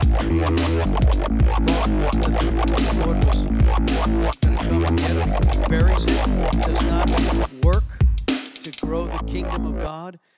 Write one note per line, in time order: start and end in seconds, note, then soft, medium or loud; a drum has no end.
0.02 0.28 A1 loud
0.02 kick loud
0.02 closed hi-hat medium
0.20 snare soft
0.30 0.83 E2 loud
0.47 closed hi-hat medium
0.57 snare loud
0.57 closed hi-hat medium
0.85 1.27 G1 loud
1.02 kick loud
1.02 closed hi-hat soft
1.12 closed hi-hat medium
1.30 1.86 A1 loud
1.40 kick loud
1.68 snare loud
1.68 closed hi-hat medium
1.86 2.10 G#1 loud
2.12 2.49 A1 loud
2.12 closed hi-hat soft
2.23 closed hi-hat medium
2.40 snare soft
2.50 3.03 A1 medium
2.68 closed hi-hat soft
2.78 snare loud
2.78 closed hi-hat medium
3.05 3.47 G1 medium
3.22 kick loud
3.22 closed hi-hat soft
3.33 closed hi-hat medium
3.50 4.30 A1 medium
3.60 kick loud
3.88 snare loud
3.88 closed hi-hat medium
4.33 closed hi-hat soft
4.42 4.68 A1 medium
4.42 kick loud
4.42 closed hi-hat medium
4.60 snare soft
4.70 5.24 E2 loud
4.87 closed hi-hat soft
4.98 snare loud
4.98 closed hi-hat medium
5.25 5.67 G1 loud
5.43 kick loud
5.43 closed hi-hat soft
5.53 closed hi-hat medium
5.70 6.50 A1 medium
5.80 kick loud
6.08 snare loud
6.08 closed hi-hat medium
6.52 6.89 A1 medium
6.52 closed hi-hat medium
6.63 closed hi-hat medium
6.80 snare soft
6.80 closed hi-hat soft
6.90 7.44 A1 loud
7.08 closed hi-hat medium
7.10 closed hi-hat soft
7.12 closed hi-hat soft
7.15 snare loud
7.15 closed hi-hat soft
7.18 closed hi-hat medium
7.26 closed hi-hat soft
7.31 closed hi-hat soft
7.35 closed hi-hat soft
7.63 kick loud
7.63 closed hi-hat soft
7.73 kick medium
7.73 closed hi-hat medium
8.01 kick loud
8.18 closed hi-hat soft
8.28 snare loud
8.28 closed hi-hat medium
8.46 closed hi-hat soft
8.56 closed hi-hat medium
8.64 closed hi-hat medium
8.73 closed hi-hat medium
8.78 closed hi-hat medium
8.83 9.87 A1 medium